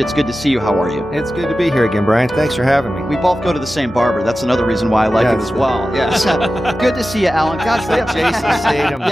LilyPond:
<<
  \new Staff \with { instrumentName = "Grand piano" } { \time 4/4 \key b \minor \tempo 4 = 107 d''4 a'4 b'8 cis''8 d''4 | b'4. e''8 d''4 cis''4 | b'8.~ b'32 g'32 fis'4 g'8 a'8 b'4 | \key b \lydian dis''4. gis''8 fis''4 eis''4 | }
  \new Staff \with { instrumentName = "Grand piano" } { \clef bass \time 4/4 \key b \minor <d,, d,>4 <fis a fis'>4 <d,, d,>4 <fis a fis'>4 | <b,,, b,,>4 <fis d' fis'>4 <ais,,, ais,,>4 <fis e' fis'>4 | <b,,, b,,>4 <fis d'>4 <b,,, b,,>4 <fis d' fis'>4 | \key b \lydian <b,,, b,,>4 <fis dis' fis'>4 <b,,, b,,>4 <dis dis' gis'>4 | }
>>